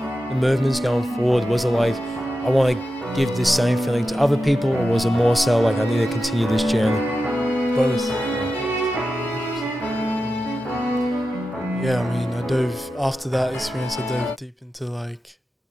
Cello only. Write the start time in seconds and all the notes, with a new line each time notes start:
0.02 D4
0.45 B3
1.10 A3
1.31 G3
1.54 B3
1.75 C#4
3.03 F#3
3.46 B3
3.87 A3
4.51 G3
4.72 F#3
4.93 A#3
5.15 C#4
6.42 A3
6.86 D4
7.26 B3
7.91 A3
8.12 C#4
8.54 F#4
8.96 E4
9.59 D4
9.81 A3
10.45 C#4
10.68 B3
11.32 F#3
11.55 F#3
11.99 E3
13.54 G#3
13.75 A3
14.19 D4